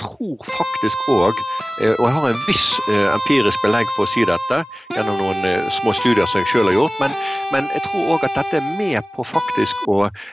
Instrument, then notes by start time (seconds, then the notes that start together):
lead electric guitar
0.49 C5
1.61 E5
2.35 D5
2.72 C5
4.91 G4
5.98 B4
6.72 A4
7.09 G4
9.34 B4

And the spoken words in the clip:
tror faktisk òg, eh, og jeg har en viss uh, empirisk belegg for å si dette gjennom noen små studier som jeg selv har gjort, men, men jeg tror òg at dette er med på faktisk å